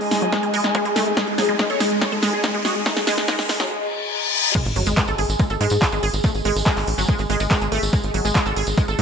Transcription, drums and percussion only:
0.01 open hi-hat
0.11 snare, open hi-hat
0.22 closed hi-hat
0.33 kick, snare, closed hi-hat
0.43 closed hi-hat
0.54 open hi-hat
0.64 snare
0.75 kick, closed hi-hat
0.85 closed hi-hat
0.96 snare, open hi-hat
1.06 closed hi-hat
1.17 kick, snare, closed hi-hat
1.28 closed hi-hat
1.38 snare, open hi-hat
1.49 closed hi-hat
1.59 kick, snare, closed hi-hat
1.70 closed hi-hat
1.80 snare, open hi-hat
1.91 closed hi-hat
2.02 kick, snare, closed hi-hat
2.12 closed hi-hat
2.23 snare, open hi-hat
2.33 closed hi-hat
2.44 kick, snare, closed hi-hat
2.54 closed hi-hat
2.65 snare, open hi-hat
2.75 closed hi-hat
2.86 kick, snare, closed hi-hat
2.97 snare, closed hi-hat
3.07 snare, open hi-hat
3.18 snare
3.28 kick, snare, closed hi-hat
3.39 snare, open hi-hat
3.49 snare, open hi-hat
3.60 snare
4.55 kick, closed hi-hat, crash, tambourine
4.65 closed hi-hat, tambourine
4.76 open hi-hat
4.86 tambourine
4.97 kick, clap, closed hi-hat, tambourine
5.08 closed hi-hat, tambourine
5.18 open hi-hat
5.29 closed hi-hat, tambourine
5.39 kick, closed hi-hat, tambourine
5.50 closed hi-hat, tambourine
5.61 open hi-hat
5.70 closed hi-hat, tambourine
5.82 kick, clap, closed hi-hat, tambourine
5.92 closed hi-hat, tambourine
6.03 open hi-hat
6.13 closed hi-hat, tambourine
6.24 kick, closed hi-hat, tambourine
6.35 closed hi-hat, tambourine
6.45 open hi-hat
6.56 closed hi-hat, tambourine
6.66 kick, clap, closed hi-hat
6.77 clap, open hi-hat, tambourine
6.87 open hi-hat
6.99 tambourine
7.09 kick, closed hi-hat
7.18 closed hi-hat, tambourine
7.30 open hi-hat
7.40 closed hi-hat, tambourine
7.51 kick, clap, closed hi-hat, tambourine
7.61 closed hi-hat, tambourine
7.72 open hi-hat
7.82 closed hi-hat, tambourine
7.93 kick, closed hi-hat, tambourine
8.03 closed hi-hat, tambourine
8.14 open hi-hat
8.25 closed hi-hat, tambourine
8.35 kick, clap, closed hi-hat, tambourine
8.46 closed hi-hat, tambourine
8.56 open hi-hat
8.67 closed hi-hat, tambourine
8.78 kick, closed hi-hat, tambourine
8.88 closed hi-hat, tambourine

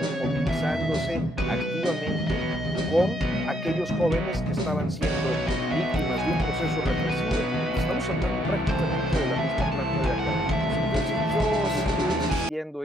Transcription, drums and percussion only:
0.02 snare
0.24 floor tom
0.35 floor tom
0.47 kick, floor tom
0.58 floor tom
0.80 floor tom
0.92 snare, floor tom
1.15 floor tom
1.38 kick, floor tom
1.49 mid tom
1.84 snare
2.06 floor tom
2.18 floor tom
2.29 kick, floor tom
2.41 floor tom
2.64 floor tom
2.76 snare, floor tom
2.99 floor tom
3.20 kick, floor tom
3.32 mid tom
3.67 floor tom
3.89 floor tom, mid tom
4.01 floor tom
4.12 kick, floor tom
4.35 kick
4.46 floor tom
4.57 snare, mid tom
4.69 floor tom
4.80 floor tom
5.02 kick, floor tom, crash
5.15 floor tom
5.26 floor tom
5.48 kick, snare
5.71 floor tom
5.94 kick, floor tom
6.28 floor tom
6.40 kick
6.63 floor tom
6.86 kick, floor tom
6.98 floor tom
7.09 floor tom
7.31 kick, snare
7.54 floor tom
7.77 kick, floor tom
8.11 floor tom
8.22 kick
8.45 floor tom
8.67 kick, floor tom
8.79 floor tom
8.90 floor tom
9.13 kick, snare
9.36 floor tom
9.58 kick, floor tom
9.93 floor tom
10.04 kick
10.27 floor tom
10.49 kick, floor tom
10.60 floor tom
10.71 floor tom
10.83 mid tom
10.94 kick, snare
11.17 floor tom
11.29 floor tom
11.40 kick, snare
11.52 snare
11.64 snare
11.75 snare
11.86 kick, snare
11.98 snare
12.09 snare
12.21 snare
12.31 kick, crash

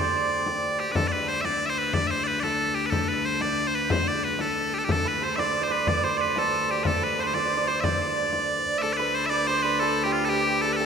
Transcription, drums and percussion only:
0.46 frame drum
0.63 frame drum
0.95 frame drum
1.13 frame drum
1.44 frame drum
1.93 frame drum
2.11 frame drum
2.43 frame drum
2.92 frame drum
3.08 frame drum
3.41 frame drum
3.90 frame drum
4.07 frame drum
4.39 frame drum
4.89 frame drum
5.05 frame drum
5.38 frame drum
5.87 frame drum
6.04 frame drum
6.36 frame drum
6.85 frame drum
7.02 frame drum
7.34 frame drum
7.84 frame drum
8.00 frame drum
8.33 frame drum
8.66 frame drum

